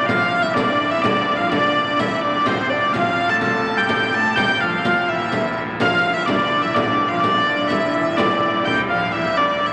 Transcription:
Already playing: D2 A2 C3 C4 D4 E4
0.06 F3 F5, riq, frame drum
0.10 F4
0.32 frame drum
0.42 E3 E4 E5
0.54 D3 D4 D5, riq, frame drum
0.90 E3 E4 E5
1.02 D3 D4 D5, riq, frame drum
1.36 F3 F4 F5
1.50 D3 D4 D5, riq, frame drum
1.85 D3 D4 D5
1.98 E3 E4 E5, riq, frame drum
2.21 D3 D4 D5
2.45 C3 C4 C5, riq, frame drum
2.70 D3 D4 D5, frame drum
2.93 D2 A2 F3 F4 F5, riq, frame drum
3.19 frame drum
3.29 A3 A4 A5
3.40 A3 A4 A5, riq, frame drum
3.77 G3 G4 G5
3.89 G3 G4 G5, riq, frame drum
4.13 A3 A4 A5
4.35 G3 G4 G5, riq, frame drum
4.59 F3 F4 F5, frame drum
4.85 F3 F4, riq, frame drum
5.02 F3
5.09 E3 E4 E5
5.32 E4, riq, frame drum
5.80 F3 F4 F5, riq, frame drum
6.05 frame drum
6.14 E3 E4 E5
6.26 D3 D4 D5, riq, frame drum
6.61 E3 F3 E4 E5
6.74 D3 D4 D5, riq, frame drum
7.08 F3 F4 F5
7.20 D3 D4 D5, riq
7.24 frame drum
7.46 D4, riq, frame drum
7.68 E3 E4 E5, riq
7.72 frame drum
7.92 E3 E4 E5
8.12 E4
8.16 D3 D4 D5, riq, frame drum
8.43 frame drum
8.65 D2 A2 G3 G4 G5, frame drum
8.89 F3 F5, frame drum
9.12 E3 E4 E5
9.36 D3 D4 D5, frame drum
9.59 D3 D4 D5, frame drum
9.66 E5

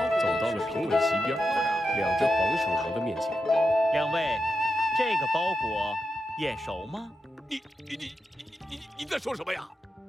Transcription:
Already playing: E4 E5
0.10 E4 A4 E5 A5
0.25 E4 A4 E5 A5
0.58 E4 A4 E5 A5
0.74 E4 A4 A5
0.90 E4 G#4 B4 E5 G#5
1.23 E4 B4 E5 G#5
1.37 E4 B4 G#5
1.55 E4 B4 E5 G#5
1.84 E5 G5
1.89 E4 B4 G#5
2.01 B4 G#5
2.05 E4
2.18 E4 A4 C5 E5 A5
2.52 E4 C5 E5 A5
2.68 E4 C5 A5
2.83 E4 C5 E5 A5
3.16 E4 C5 E5 A5
3.32 E4 C5 A5
3.45 A4 E5
3.49 E4 G#5
3.54 C5 A5
3.68 A5

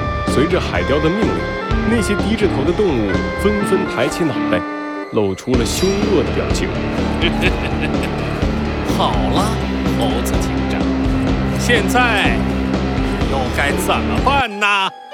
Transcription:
Already playing: D5
0.05 D1
0.27 D1, snare, crash
0.50 D1 D2 A2 D3
0.74 D1 B4, crash
0.80 C5
1.22 D1, snare, crash
1.27 A4
1.39 C5
1.61 A4
1.70 D1 D2 A2 D3 G4, kick, crash
1.93 D1
1.98 F4
2.18 D1, snare, crash
2.41 D1 D2 A2 D3
2.65 D1, crash
2.89 D1
3.09 D1 B4
3.13 C5, snare, crash
3.37 D1
3.60 D2 A2 D3 A4
3.86 F4
4.11 D4
4.33 D2 A2 D3
5.53 D1 D2 A2 D3, kick, snare, crash
5.77 D1 D2 A2 D3, ride
6.01 D1 D2 A2 D3, snare, ride
6.25 D1 D2 A2 D3, ride
6.50 D1 D2 A2 D3, kick, snare, ride
6.75 D2 A2 D3, ride
6.98 D1 D2 A2 D3, snare, ride
7.21 G1 D2 A2 D3, kick, ride
7.46 D1 D2 A2 D3, kick, snare, ride
7.71 D1 D2 A2 D3, ride
7.94 D1 D2 A2 D3, snare, ride
8.18 D2 A2 D3, ride
8.41 D1 D2 A2 D3, kick, snare, ride
8.65 D2 A2 D3, ride
8.89 A#1 D2 A2 D3, snare, ride
9.14 C2 C3 G3 C4, kick, ride
9.36 C3 G3 C4, snare, crash
9.40 C2
9.60 C2 C3 G3 C4, ride
9.84 C2 C3 G3 C4, snare, ride
10.09 C2 C3 G3 C4, ride
10.32 C2 C3 G3 C4, kick, snare, ride
10.56 C3 G3 C4, ride
10.80 C2 C3 G3 C4, snare, ride
11.04 F1 C3 G3 C4, kick, ride
11.27 C2 C3 G3, kick, snare, ride
11.31 C4
11.52 C2 C3 G3 C4, ride
11.76 C2 C3 G3 C4, snare, ride
12.01 C3 G3 C4, ride
12.24 C2 C3 G3 C4, kick, snare, ride
12.50 C3 G3 C4, ride
12.73 C2 C3 G3 C4, snare, ride
12.97 G1 C3 G3 C4, kick, ride
13.21 D1 D2 A2 D3, kick, snare, crash
13.45 D1 D2 A2 D3, ride
13.69 D1 D2 A2 D3, snare, ride
13.94 D1 D2 A2 D3, ride
14.17 D1 D2 A2 D3, kick, snare, ride

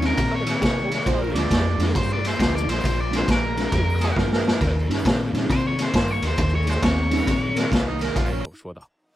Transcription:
Already playing: D#2
0.01 D#3 G3 A#3 C4 C#4 D#4 F4, snare, ride
0.06 A#4
0.17 A#2 D#3 C4, kick, snare, ride
0.36 C#5
0.46 D#3 C4, snare, ride
0.61 C3 D#3 A#3 C#5, kick, snare, ride
0.89 D#3 A#3, snare, ride
1.06 A#1 A#2 F3 C5, kick, snare, ride
1.21 A#4
1.34 D2 A#2 F3 G#3 A#3 C4 D4 F4 D5, snare, ride
1.51 F2 A#2 G3, kick, snare, ride
1.78 F2 A#2 G3 G#3 A#3 C4 D4 F4, snare, ride
1.95 G2 A#2 G3 C5, kick, snare, ride
2.13 D5
2.24 A#2 G3 C5, snare, ride
2.39 D2 A#2 F3 C5, kick, snare, ride
2.56 D5
2.66 A#1 A#2 F3 C5, ride
2.70 snare
2.84 A#1 A#2 F3 C5, kick, snare, ride
3.01 D5
3.11 A#2 F3 G#3 A#3 C4 D4 F4, snare, ride
3.17 C5
3.28 A#1 A#2 G3 A#4, kick, snare, ride
3.56 A#2 G3 G#3 A#3 C4 D4 F4, snare, ride
3.72 F2 A#2 G3, kick, snare, ride
4.01 A#2 G3 G#4, snare, ride
4.16 G2 A#2 F3 A#4, kick, snare
4.32 A#4, snare
4.45 A#2 F3, snare
4.59 D#2 D#3 A#3, kick, snare, ride
4.89 G2 D#3 G3 A#3 C#4 D#4 F4, snare, ride
5.05 A#2 D#3 C4, kick, snare, ride
5.33 A#2 D#3 G3 A#3 C4 C#4 D#4 F4, snare, ride
5.49 C3 D#3 C4 C5, kick, snare, ride
5.67 C#5
5.78 D#3 C4, snare, ride
5.83 C5
5.92 G2 D#3 A#3 C5, kick, snare, ride
6.11 C#5
6.21 D#2 D#3 A#3, snare, ride
6.27 C5
6.38 D#2 D#3 A#3, kick, snare, ride
6.42 C5
6.55 C#5
6.67 D#3 A#3 C5, snare, ride
6.82 D#2 D#3 C4 C#5, kick, snare, ride
7.11 D#3 G3 A#3 C4 C#4 D#4 F4, snare, ride
7.25 A#2 D#3 C4, kick, snare, ride
7.54 D#3 C4 A#4, snare, ride
7.70 C2 D#3 A#3 F4, kick, snare, ride
7.87 D#4
7.99 D#3 A#3 A#4, snare, ride
8.15 A#1 A#2 F3 F4, kick, snare, ride
8.31 C#4

